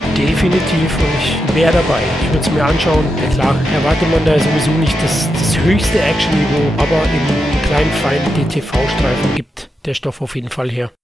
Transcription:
0.03 fingered electric bass F1, distorted electric guitar D3 A3, crash
0.27 fingered electric bass F1, distorted electric guitar D3 A3, kick, crash
0.40 kick
0.51 fingered electric bass F1, distorted electric guitar D3 A3 D4, snare, crash
0.75 fingered electric bass F1, distorted electric guitar D3 A3, crash
0.99 fingered electric bass F1, distorted electric guitar D3 A3 D4, kick, crash
1.23 distorted electric guitar D3 A3, crash
1.48 fingered electric bass F1, distorted electric guitar D3 A3, snare, crash
1.70 fingered electric bass F1, distorted electric guitar F2 C3 F3, kick, crash
1.95 fingered electric bass F1, distorted electric guitar F2 C3 F3, crash
2.20 fingered electric bass F1, distorted electric guitar F2 C3, kick, crash
2.33 kick
2.44 fingered electric bass F1, distorted electric guitar F2 C3, snare, crash
2.67 fingered electric bass F1, distorted electric guitar F2 C3 F3, kick, crash
2.93 fingered electric bass F1, distorted electric guitar F2 C3, kick, crash
3.17 distorted electric guitar F2 C3, crash
3.41 fingered electric bass F1, distorted electric guitar F2 C3, snare, crash
3.65 fingered electric bass G#1, distorted electric guitar F2 C3 F3, crash
3.90 fingered electric bass A1, distorted electric guitar A2 E3 A3, kick, crash
4.14 fingered electric bass A1, distorted electric guitar A2 E3, kick, crash
4.27 kick
4.38 fingered electric bass A1, distorted electric guitar A2 E3 A3, snare, crash
4.63 fingered electric bass A1, distorted electric guitar A2 E3, crash
4.86 fingered electric bass A1, distorted electric guitar A2 E3 A3, kick, snare
5.11 distorted electric guitar A2 E3, high tom
5.34 fingered electric bass A1, distorted electric guitar A2 E3, mid tom
5.48 mid tom
5.58 fingered electric bass A1, distorted electric guitar A2 E3, floor tom
5.72 floor tom
5.83 fingered electric bass A1, distorted electric guitar A2 E3 A3, kick, crash
6.08 ride
6.30 fingered electric bass C2, distorted electric guitar C3 G3 C4, snare, ride
6.55 fingered electric bass A1, distorted electric guitar A2 E3, ride
6.79 fingered electric bass A1, distorted electric guitar A2 E3 A3, kick, ride
7.03 fingered electric bass E2, distorted electric guitar E3 B3 E4, kick, ride
7.26 fingered electric bass D2, distorted electric guitar D3 A3 D4, snare, ride
7.42 snare
7.51 fingered electric bass C2, distorted electric guitar C3 G3 C4, kick, ride
7.75 fingered electric bass A1, distorted electric guitar A2 E3 A3, kick, ride
7.99 fingered electric bass F2, distorted electric guitar F3 C4 F4, ride
8.25 fingered electric bass A1, distorted electric guitar A2 E3, snare, ride
8.50 ride
8.73 fingered electric bass A1, distorted electric guitar A2 E3 A3, kick, ride
8.98 fingered electric bass G1, distorted electric guitar G2 D3 G3, kick, ride
9.23 snare, ride

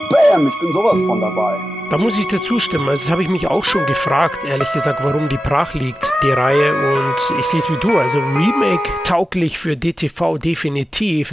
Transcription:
Already playing: felt piano D#4, synth texture C#6
0.92 felt piano F#3
3.67 pedal steel guitar C#5
4.35 pedal steel guitar B4
4.61 pedal steel guitar E5
6.03 pedal steel guitar D#5
6.50 pedal steel guitar C#5
6.95 pedal steel guitar B4
7.89 pedal steel guitar A#4
8.36 pedal steel guitar G#4

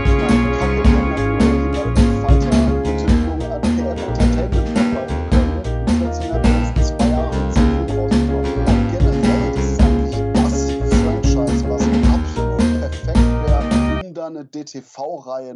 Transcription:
Already playing: horn section C#4 F4 G#4 C#5
0.05 fingered electric bass C#3, upright piano C#4 F4 G#4, kick, closed hi-hat
0.18 snare
0.28 fingered electric bass B1, snare, closed hi-hat, tambourine, high conga
0.44 upright piano C#4 F4 G#4, high conga
0.61 fingered electric bass C2, baritone saxophone G#2, closed hi-hat
0.83 fingered electric bass C#2, baritone saxophone F2, upright piano C#4 F4 G#4, kick, snare, closed hi-hat, tambourine, muted conga
1.16 fingered electric bass G#1, upright piano C#4 F4 G#4, closed hi-hat, muted conga
1.39 fingered electric bass C#2, upright piano C#4 F4 G#4, snare, closed hi-hat, tambourine, high conga
1.73 closed hi-hat, muted conga
1.85 fingered electric bass A#1
1.95 fingered electric bass G#1, upright piano C#4 F4 G#4, kick, snare, closed hi-hat, tambourine, muted conga
2.28 fingered electric bass C#3, upright piano C#4 F4 G#4, kick, closed hi-hat, low conga
2.41 snare
2.52 fingered electric bass C#2, snare, closed hi-hat, tambourine, high conga
2.67 upright piano C#4 F4 G#4, high conga
2.85 fingered electric bass D2, baritone saxophone G#2, closed hi-hat
3.06 baritone saxophone D#2, fingered electric bass D#2, upright piano A#3 D#4 G4, kick, snare, closed hi-hat, tambourine, muted conga
3.39 fingered electric bass A#1, upright piano A#3 D#4 G4, closed hi-hat, muted conga
3.63 fingered electric bass D#2, snare, closed hi-hat, tambourine, high conga
3.79 upright piano A#3 D#4 G4
3.96 baritone saxophone F2, closed hi-hat, muted conga
4.07 fingered electric bass A#1, upright piano A#3 D#4 G4
4.18 fingered electric bass A#1, baritone saxophone G2, kick, snare, closed hi-hat, tambourine, muted conga
4.52 fingered electric bass D#3, upright piano A#3 D#4 G4, kick, closed hi-hat, low conga
4.65 snare
4.75 baritone saxophone G2, snare, closed hi-hat, tambourine, high conga
4.91 upright piano A#3 D#4 G4, high conga
5.08 fingered electric bass D#2, baritone saxophone F2, closed hi-hat
5.31 fingered electric bass D#2, baritone saxophone D#2, upright piano A#3 D#4 G4, kick, snare, closed hi-hat, tambourine
5.64 fingered electric bass A#1, upright piano A#3 D#4 G4, closed hi-hat, muted conga
5.87 fingered electric bass D#2, snare, closed hi-hat, tambourine, high conga
6.04 upright piano A#3 D#4 F4
6.20 closed hi-hat, muted conga
6.32 fingered electric bass A#1, upright piano A#3 D#4 G4
6.44 fingered electric bass A#1, baritone saxophone G2, kick, snare, closed hi-hat, tambourine, muted conga
6.76 fingered electric bass D#3, upright piano A#3 D#4 G4 D#5, kick, closed hi-hat, low conga
6.99 fingered electric bass B1, upright piano G5, snare, closed hi-hat, tambourine, high conga
7.16 upright piano A#3 D#4 G4, high conga
7.31 fingered electric bass C2, baritone saxophone F2, closed hi-hat
7.55 fingered electric bass C#2, baritone saxophone D#2, upright piano C#4 F4 G#4, kick, snare, closed hi-hat, tambourine, muted conga
7.88 fingered electric bass G#1, upright piano C#4 F4 G#4, closed hi-hat, muted conga
8.11 fingered electric bass C#2, snare, closed hi-hat, tambourine, high conga
8.28 upright piano C#4 F4 G#4
8.44 baritone saxophone F2, closed hi-hat, muted conga
8.56 fingered electric bass A#1, upright piano C#4 F4 G4
8.66 fingered electric bass G#1, baritone saxophone G2, kick, snare, closed hi-hat, tambourine, muted conga
9.00 fingered electric bass C#3, upright piano C#4 F4 G#4, kick, closed hi-hat, low conga
9.11 snare
9.23 fingered electric bass B1, baritone saxophone G2, snare, closed hi-hat, tambourine, high conga
9.40 upright piano C#4 F4 G#4, high conga
9.55 fingered electric bass C2, baritone saxophone F2, closed hi-hat
9.78 fingered electric bass C#2, baritone saxophone D#2, upright piano C#4 F4 G#4, kick, snare, closed hi-hat, tambourine, muted conga
10.12 fingered electric bass G#1, upright piano C#4 F4 G#4, closed hi-hat, muted conga
10.35 fingered electric bass C#2, snare, closed hi-hat, tambourine, high conga
10.52 upright piano C#4 F4 G#4
10.68 closed hi-hat, muted conga
10.80 fingered electric bass A#1, upright piano C#4 F4 G#4
10.91 fingered electric bass G#1, baritone saxophone G2, kick, snare, closed hi-hat, tambourine, muted conga
11.24 fingered electric bass C#3, upright piano C#4 F4 G#4, kick, closed hi-hat, low conga
11.47 fingered electric bass C#2, snare, tambourine, high conga
11.63 upright piano C#4 F4 G#4, high conga
11.79 fingered electric bass D2, baritone saxophone F2, snare
11.92 snare
12.03 baritone saxophone D#2, fingered electric bass D#2, kick, snare, closed hi-hat, tambourine
12.36 fingered electric bass A#1, upright piano G3 A#3 D#4 A#4, closed hi-hat, muted conga
12.59 fingered electric bass D#2, upright piano C5, snare, closed hi-hat, tambourine, high conga
12.92 closed hi-hat, muted conga
13.03 fingered electric bass A#1
13.15 fingered electric bass A#1, horn section D#4 G4 A#4 D#5, upright piano A#4, kick, snare, closed hi-hat, tambourine, muted conga
13.48 fingered electric bass D#3, kick, closed hi-hat
13.59 snare
13.71 fingered electric bass C#2, upright piano G4, snare, closed hi-hat, tambourine, high conga
13.88 high conga

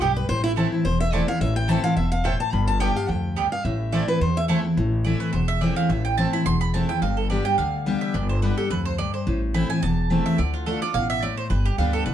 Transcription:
0.00 upright bass B1, steel-string acoustic guitar G2 G4, mandolin B3 G4 D5 G5
0.16 steel-string acoustic guitar B4
0.29 upright bass A1, steel-string acoustic guitar A2 C5
0.44 steel-string acoustic guitar E4
0.56 steel-string acoustic guitar E3 A3 C4 E4, mandolin A3 E4 C5 A5
0.72 steel-string acoustic guitar C4 E4
0.85 upright bass E1, steel-string acoustic guitar E2 C5
1.00 steel-string acoustic guitar E5
1.12 steel-string acoustic guitar E3 A3 C4 E4 D5, mandolin A3 E4 C5 A5
1.28 steel-string acoustic guitar C4 E4 F5
1.41 upright bass A1, steel-string acoustic guitar A2 E5
1.56 steel-string acoustic guitar G5
1.68 steel-string acoustic guitar E3 A3 C4 E4 A5, mandolin A3 E4 C5 A5
1.84 steel-string acoustic guitar C4 E4 F5
1.97 upright bass E1, steel-string acoustic guitar B2 E5
2.12 steel-string acoustic guitar F5
2.24 steel-string acoustic guitar A2 G5, mandolin A3 E4 C5 A5
2.40 steel-string acoustic guitar A5
2.53 upright bass G1, steel-string acoustic guitar G2 B5
2.67 steel-string acoustic guitar A5
2.80 steel-string acoustic guitar G3 B3 D4 G4 G5, mandolin B3 G4 D5 G5
2.96 steel-string acoustic guitar D4 G4 F5
3.08 upright bass D2, steel-string acoustic guitar F2 G5
3.36 steel-string acoustic guitar G2, mandolin B3 G4 D5 G5
3.52 steel-string acoustic guitar F5
3.65 upright bass A1, steel-string acoustic guitar A2 E5
3.92 steel-string acoustic guitar E3 A3 C4 E4 D5, mandolin A3 E4 C5 A5
4.08 steel-string acoustic guitar C4 E4 B4
4.21 upright bass E2, steel-string acoustic guitar E2 C5
4.37 steel-string acoustic guitar E5
4.48 steel-string acoustic guitar E3 A3 C4 E4, mandolin A3 E4 C5 A5
4.64 steel-string acoustic guitar C4 E4
4.77 upright bass A1, steel-string acoustic guitar A2
5.05 steel-string acoustic guitar E3 A3 C4 E4, mandolin D5
5.20 mandolin B4
5.33 upright bass E1, steel-string acoustic guitar E2, mandolin C5
5.48 mandolin E5
5.61 steel-string acoustic guitar E3 A3 C4 E4, mandolin D5
5.76 mandolin F5
5.89 upright bass A1, steel-string acoustic guitar A2, mandolin E5
6.05 mandolin G5
6.17 steel-string acoustic guitar E3 A3 C4 E4, mandolin A5
6.33 steel-string acoustic guitar C4 E4, mandolin B5
6.46 upright bass E1, steel-string acoustic guitar E2, mandolin C6
6.61 mandolin B5
6.74 steel-string acoustic guitar E3 A3 C4 E4, mandolin A5
6.89 steel-string acoustic guitar C4 E4, mandolin G5
7.02 upright bass G1, steel-string acoustic guitar G2, mandolin F5
7.17 mandolin A4
7.30 steel-string acoustic guitar G3 B3 D4 G4, mandolin D5
7.45 steel-string acoustic guitar D4 G4, mandolin G5
7.58 upright bass D2, steel-string acoustic guitar D3, mandolin F5
7.86 steel-string acoustic guitar G3 B3 D4 G4
8.01 mandolin E5
8.14 upright bass G1, steel-string acoustic guitar G2, mandolin D5
8.29 mandolin C5
8.42 steel-string acoustic guitar G3 B3 D4 G4, mandolin B4
8.58 steel-string acoustic guitar D4 G4, mandolin A4
8.70 upright bass D2, steel-string acoustic guitar F2, mandolin B4
8.85 mandolin C5
8.98 steel-string acoustic guitar G2, mandolin D5
9.14 mandolin C5
9.27 upright bass A1, steel-string acoustic guitar A2
9.54 steel-string acoustic guitar E3 A3 C4 E4, mandolin B5
9.69 steel-string acoustic guitar C4 E4, mandolin G#5
9.83 upright bass E1, steel-string acoustic guitar E2, mandolin A5
10.10 steel-string acoustic guitar E3 A3 C4 E4
10.26 mandolin E5
10.38 upright bass D2, steel-string acoustic guitar D3, mandolin D5
10.54 mandolin F4
10.66 steel-string acoustic guitar D3 A3 D4 F4, mandolin A4
10.82 steel-string acoustic guitar D4 F4, mandolin D5
10.94 upright bass A1, steel-string acoustic guitar B2, mandolin F5
11.10 mandolin E5
11.23 steel-string acoustic guitar A2, mandolin D5
11.37 mandolin C5
11.50 upright bass G1, steel-string acoustic guitar G2, mandolin B4
11.66 mandolin G4
11.78 upright bass D2, steel-string acoustic guitar G3 B3 D4 G4, mandolin F4
11.93 mandolin A4
12.06 upright bass C2, steel-string acoustic guitar D3, mandolin B4

